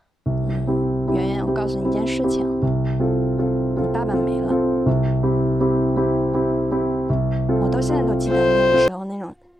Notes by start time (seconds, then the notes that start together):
0.26 C2
0.67 C4 E4 G4
1.08 C4 E4 G4
1.47 C4 E4 G4
1.85 C4 E4 G4
2.24 C4 E4 G4
2.62 C2
3.00 C4 F4 A4
3.38 C4 F4 A4
3.77 C4 F4 A4
4.13 C4 F4 A4
4.50 C4 F4 A4
4.86 C2
5.23 C4 E4 G4
5.60 C4 E4 G4
5.97 C4 E4 G4
6.34 C4 E4 G4
6.71 C4 E4 G4
7.09 C2
7.49 C4 F4 A4
7.89 C4 F4 A4
8.30 C4 F4 A4 C5
8.73 C4 F4 A4